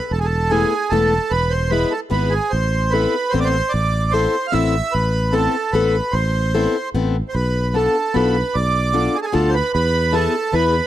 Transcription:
Already playing: accordion B4
0.11 fretless electric bass E1, accordion A4
0.20 accordion G#4
0.24 accordion A4
0.50 steel-string acoustic guitar A3 B3 E4 A4, accordion G#4
0.90 fretless electric bass E1, steel-string acoustic guitar A3 B3 E4 A4, accordion A4
1.30 fretless electric bass E1, accordion B4
1.50 accordion C5
1.70 steel-string acoustic guitar G#3 B3 E4 G#4, accordion B4
1.91 accordion A4
2.10 fretless electric bass G#1, steel-string acoustic guitar G#3 B3 E4 G#4, accordion B4
2.30 accordion G#4
2.50 fretless electric bass A1, accordion C5
2.91 steel-string acoustic guitar B3 C4 A4, accordion B4
2.95 steel-string acoustic guitar E4
3.30 steel-string acoustic guitar B3 C4, accordion C5
3.34 fretless electric bass A1, steel-string acoustic guitar E4 A4
3.40 accordion D5
3.45 accordion C5
3.69 accordion D5
3.74 fretless electric bass A1
4.11 steel-string acoustic guitar B3 C4 E4 A4, accordion C5
4.47 accordion F5
4.52 fretless electric bass A1, steel-string acoustic guitar B3 C4 E4 A4, accordion E5
4.92 fretless electric bass A1, accordion B4
5.32 steel-string acoustic guitar B3 C4 E4 A4, accordion A4
5.72 fretless electric bass A1, steel-string acoustic guitar B3 C4 E4 A4, accordion B4
6.12 fretless electric bass A1, accordion C5
6.55 steel-string acoustic guitar B3 C4 E4 A4
6.94 fretless electric bass A1, steel-string acoustic guitar B3 C4 E4 A4
7.29 accordion C5
7.34 fretless electric bass B1, accordion B4
7.74 steel-string acoustic guitar B3 D4 F4 A4, accordion A4
8.14 fretless electric bass B1, steel-string acoustic guitar B3 D4 F4 A4, accordion B4
8.54 fretless electric bass B1, accordion D5
8.93 steel-string acoustic guitar B3 D4 F4 A4
9.15 accordion G#4
9.22 accordion G#4 A4
9.32 fretless electric bass D2, steel-string acoustic guitar B3 D4 F4 A4, accordion A4
9.49 accordion C5
9.54 accordion B4
9.73 fretless electric bass E2, accordion B4
10.13 steel-string acoustic guitar B3 E4 G#4 B4, accordion A4
10.53 fretless electric bass E2, steel-string acoustic guitar B3 E4 G#4 B4, accordion B4

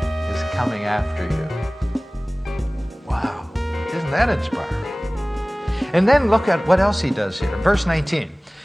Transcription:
Already playing: tenor saxophone G4, trumpet D#5
0.02 analog synth bass D#2, kick, closed hi-hat
0.22 snare, closed hi-hat
0.33 clean electric guitar G4 C#5 F#5, closed hi-hat
0.53 analog synth bass F#2, closed hi-hat
0.67 snare
0.86 clean electric guitar G4 C#5 G5, closed hi-hat
0.98 analog synth bass D#2, kick, open hi-hat
1.16 clean electric guitar G4 C#5 F#5, closed hi-hat
1.30 analog synth bass D#3, clean electric guitar G4 C#5 F#5, kick, snare, closed hi-hat
1.50 analog synth bass A#2, clean electric guitar G4 C#5 G5, closed hi-hat
1.63 kick, closed hi-hat
1.82 analog synth bass A#1, kick, closed hi-hat
1.95 snare
2.13 analog synth bass F1, closed hi-hat
2.27 analog synth bass F#1, closed hi-hat
2.45 analog synth bass G1, clean electric guitar G4 C#5 G5, closed hi-hat
2.59 analog synth bass G#1, tonewheel organ D#3 F#3 A#3 C4, kick, closed hi-hat
2.78 snare, closed hi-hat
2.90 closed hi-hat
3.10 analog synth bass C2, kick, closed hi-hat
3.23 trumpet G#4, snare
3.43 analog synth bass D#2, closed hi-hat
3.55 analog synth bass D#2, trumpet A#4, kick, open hi-hat
3.73 clean electric guitar A#4 C5 F#5, closed hi-hat
3.86 clean electric guitar A#4 C5 F#5, snare, closed hi-hat
4.05 analog synth bass D#2, clean electric guitar A#4 C5 F#5, closed hi-hat
4.13 trumpet D#5
4.19 analog synth bass D#2, trumpet C5, kick, closed hi-hat
4.39 closed hi-hat
4.51 trumpet A#4, snare
4.71 analog synth bass G#2, kick, closed hi-hat
4.82 trumpet G#4, clean electric guitar A#4 C5 F#5, closed hi-hat
5.03 analog synth bass G1, closed hi-hat
5.11 analog synth bass G#1, trumpet A#4
5.16 trumpet G#4, closed hi-hat
5.36 snare, closed hi-hat
5.48 closed hi-hat
5.68 analog synth bass A#1, kick, closed hi-hat
5.81 trumpet F#4, snare
5.99 analog synth bass D#2, closed hi-hat
6.13 analog synth bass D#2, trumpet A#4, kick, open hi-hat
6.32 clean electric guitar A#4 C5 F#5, closed hi-hat
6.44 clean electric guitar A#4 C5 F#5, snare, closed hi-hat
6.64 analog synth bass D#2, closed hi-hat
6.77 analog synth bass D#2, kick, closed hi-hat
6.97 closed hi-hat
7.10 snare
7.30 closed hi-hat
7.40 analog synth bass C2, clean electric guitar A#4 C5 F#5, kick, closed hi-hat
7.60 analog synth bass A1, closed hi-hat
7.74 analog synth bass A#1, tonewheel organ D3 F3 G#3 C#4, kick, closed hi-hat
7.93 snare, closed hi-hat
8.06 closed hi-hat

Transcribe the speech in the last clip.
is coming after you. Wow, isn't that inspiring? And then look at what else he does here. Verse 19.